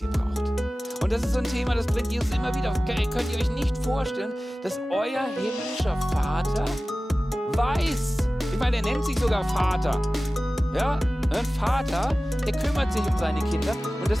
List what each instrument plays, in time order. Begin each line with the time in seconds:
Already playing: 808-style bass C#2, grand piano A3 A4
0.14 808-style bass C#2, kick, closed hi-hat
0.36 grand piano G#3 G#4, closed hi-hat
0.58 grand piano B3 B4, closed hi-hat
0.80 closed hi-hat
0.85 closed hi-hat
0.90 closed hi-hat
0.96 closed hi-hat
1.01 808-style bass C#2, kick, closed hi-hat
1.23 808-style bass B1, grand piano C#4 C#5, kick, closed hi-hat, open hi-hat
1.34 closed hi-hat
1.45 grand piano B3 B4, snare, closed hi-hat
1.67 808-style bass E2, kick
1.88 808-style bass C#2, grand piano G#3 G#4, kick, closed hi-hat
1.94 closed hi-hat
1.99 cross-stick, closed hi-hat
2.05 closed hi-hat
2.10 closed hi-hat
2.21 808-style bass C#2, kick, snare, closed hi-hat
2.32 808-style bass G#1, grand piano F#3 F#4, kick, closed hi-hat
2.54 closed hi-hat
2.75 808-style bass G#1, kick, closed hi-hat
2.97 808-style bass G#1, grand piano G#3 G#4, kick, closed hi-hat
3.04 closed hi-hat
3.12 closed hi-hat
3.19 808-style bass D#2, snare, closed hi-hat
3.26 closed hi-hat
3.33 closed hi-hat
3.40 808-style bass G#1, grand piano B3 B4, kick, closed hi-hat
3.62 808-style bass G#1, kick, closed hi-hat
3.84 grand piano A3 A4, closed hi-hat
4.06 grand piano B3 B4
4.70 grand piano C#4 C#5
4.93 grand piano D#4 D#5, reverse cymbal
5.15 grand piano C#4 C#5
5.36 grand piano B3 B4
5.58 grand piano D#4 D#5
5.80 808-style bass F#1, grand piano F#3 F#4, kick, closed hi-hat
6.01 synth bell C#6, closed hi-hat
6.09 808-style bass F#1, kick, closed hi-hat
6.16 closed hi-hat
6.23 808-style bass F#1, closed hi-hat
6.45 grand piano G#3 G#4, closed hi-hat
6.56 closed hi-hat
6.67 snare, closed hi-hat
6.77 closed hi-hat
6.88 grand piano A3 A4, synth bell D#6, closed hi-hat
7.10 808-style bass F#1, kick, closed hi-hat
7.32 grand piano G#3 G#4, closed hi-hat
7.54 808-style bass F#1, grand piano A3 A4, kick, closed hi-hat
7.75 808-style bass F#1, kick, closed hi-hat
7.81 closed hi-hat
7.86 snare, closed hi-hat
7.92 closed hi-hat
7.97 closed hi-hat
8.19 808-style bass E1, grand piano B3 B4, kick, closed hi-hat
8.41 grand piano A3 A4, snare, closed hi-hat
8.62 808-style bass A1, kick
8.84 grand piano G#3 G#4, synth bell C#6, closed hi-hat
8.95 cross-stick
9.05 synth bell C#6, closed hi-hat, open hi-hat
9.13 808-style bass F#1, kick, snare, closed hi-hat
9.20 closed hi-hat
9.27 808-style bass G#1, grand piano F#3 F#4, kick, closed hi-hat
9.49 synth bell B5, closed hi-hat
9.56 808-style bass G#2, kick, closed hi-hat
9.64 closed hi-hat
9.71 808-style bass G#1, closed hi-hat
9.92 grand piano G#3 G#4, closed hi-hat
10.04 closed hi-hat
10.14 snare, closed hi-hat
10.25 closed hi-hat
10.36 grand piano B3 B4, synth bell D#6, closed hi-hat
10.58 808-style bass G#1, kick, closed hi-hat
10.80 grand piano A3 A4, closed hi-hat
11.01 808-style bass G#1, grand piano B3 B4, kick, closed hi-hat
11.23 808-style bass G#1, kick, closed hi-hat
11.34 snare, closed hi-hat
11.45 closed hi-hat
11.67 808-style bass G#1, grand piano C#4 C#5, kick, open hi-hat
11.88 grand piano D#4 D#5, snare, closed hi-hat
11.96 closed hi-hat
12.03 closed hi-hat
12.10 808-style bass G#1, grand piano C#4 C#5, kick
12.32 grand piano B3 B4, closed hi-hat
12.39 cross-stick, closed hi-hat
12.46 closed hi-hat
12.53 grand piano D#4 D#5, closed hi-hat
12.61 808-style bass G#1, kick, snare, closed hi-hat
12.68 closed hi-hat
12.75 808-style bass C#2, string section C#3 B3 E4, grand piano F#3 F#4, kick, closed hi-hat
12.97 synth bell C#6, closed hi-hat
13.04 808-style bass C#2, kick, closed hi-hat
13.12 closed hi-hat
13.19 808-style bass C#2, closed hi-hat
13.40 grand piano G#3 G#4, closed hi-hat
13.51 closed hi-hat
13.62 snare, closed hi-hat
13.73 closed hi-hat
13.84 grand piano A3 A4, synth bell D#6, closed hi-hat
14.06 808-style bass C#2, kick, closed hi-hat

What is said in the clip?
ihr braucht. Und das ist so ein Thema, das bringt Jesus immer wieder. Könnt ihr euch nicht vorstellen, dass euer himmlischer Vater weiß. Ich meine, er nennt sich sogar Vater. Ja, ein Vater, der kümmert sich um seine Kinder. Und das